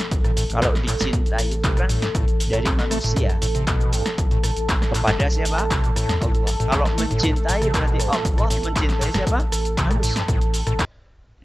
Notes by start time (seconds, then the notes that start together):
Already playing: A4
0.11 A1, kick, closed hi-hat, shaker
0.24 A2, cross-stick, closed hi-hat, shaker
0.37 A2, open hi-hat, shaker
0.50 A1, closed hi-hat, shaker
0.62 A2, kick, cross-stick, clap, closed hi-hat, shaker
0.75 snare, shaker
0.88 A2, clap, open hi-hat, shaker
1.00 G1 G2, cross-stick, snare, closed hi-hat, shaker
1.13 A2, kick, closed hi-hat, shaker
1.26 closed hi-hat, shaker
1.38 A1, cross-stick, open hi-hat, shaker
1.51 closed hi-hat, shaker
1.64 C3, kick, clap, closed hi-hat, shaker
1.77 A2, cross-stick, closed hi-hat, shaker
1.89 A2, open hi-hat, shaker
2.02 G2, snare, closed hi-hat, shaker
2.15 A1 A2, kick, cross-stick, closed hi-hat, shaker
2.28 closed hi-hat, shaker
2.40 open hi-hat, shaker
2.53 A1 A2, cross-stick, closed hi-hat, shaker
2.66 A2, kick, clap, closed hi-hat, shaker
2.79 snare, shaker
2.91 A3, cross-stick, open hi-hat, shaker
3.04 G1 A2, closed hi-hat, shaker
3.16 A2, kick, closed hi-hat, shaker
3.29 cross-stick, closed hi-hat, shaker
3.42 A1 A2, open hi-hat, shaker
3.55 C3, closed hi-hat, shaker
3.67 B2, kick, cross-stick, clap, closed hi-hat, shaker
3.81 shaker
3.93 G2, open hi-hat, shaker
4.06 cross-stick, snare, closed hi-hat, shaker
4.18 A1, kick, closed hi-hat, shaker
4.31 A2, closed hi-hat, shaker
4.43 A2, cross-stick, open hi-hat, shaker
4.56 A1, closed hi-hat, shaker
4.69 A2, kick, clap, closed hi-hat, shaker
4.82 cross-stick, snare, shaker
4.94 A2, clap, open hi-hat, shaker
5.07 G1 G2, snare, closed hi-hat, shaker
5.20 A2, kick, cross-stick, closed hi-hat, shaker
5.33 closed hi-hat, shaker
5.45 A1, open hi-hat, shaker
5.58 cross-stick, closed hi-hat, shaker
5.71 C3, kick, clap, closed hi-hat, shaker
5.84 A2, closed hi-hat, shaker
5.96 A2, cross-stick, open hi-hat, shaker
6.09 E2 G2, snare, closed hi-hat, shaker
6.21 A1 A2, kick, closed hi-hat, shaker
6.35 closed hi-hat, shaker
6.47 cross-stick, open hi-hat, shaker
6.60 A1 A2, closed hi-hat, shaker
6.72 A2, kick, clap, closed hi-hat, shaker
6.85 cross-stick, snare, shaker
6.98 A3, open hi-hat, shaker
7.11 G1 A2, closed hi-hat, shaker
7.23 A2, kick, cross-stick, closed hi-hat, shaker
7.36 closed hi-hat, shaker
7.49 A1 A2, open hi-hat, shaker
7.62 C3, cross-stick, closed hi-hat, shaker
7.74 B2, kick, clap, closed hi-hat, shaker
7.88 shaker
8.00 G2, cross-stick, open hi-hat, shaker
8.13 snare, closed hi-hat, shaker
8.25 A1, kick, closed hi-hat, shaker
8.38 A2, cross-stick, closed hi-hat, shaker
8.50 A2, open hi-hat, shaker
8.63 A1, closed hi-hat, shaker
8.76 A2, kick, cross-stick, clap, closed hi-hat, shaker
8.89 snare, shaker
9.01 A2, clap, open hi-hat, shaker
9.14 G1 G2, cross-stick, snare, closed hi-hat, shaker
9.27 A2, kick, closed hi-hat, shaker
9.40 closed hi-hat, shaker
9.52 A1, cross-stick, open hi-hat, shaker
9.65 closed hi-hat, shaker
9.78 C3, kick, clap, closed hi-hat, shaker
9.91 A2, cross-stick, closed hi-hat, shaker
10.03 A2, open hi-hat, shaker
10.16 G2, snare, closed hi-hat, shaker
10.28 A1 A2, kick, cross-stick, closed hi-hat, shaker
10.41 closed hi-hat, shaker
10.54 open hi-hat, shaker
10.67 A1 A2, cross-stick, closed hi-hat, shaker
10.79 A2, kick, clap, closed hi-hat, shaker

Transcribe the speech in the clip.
Kalau dicintai itu kan dari manusia. Kepada siapa? Allah. Kalau mencintai berarti Allah mencintai siapa? Manusia.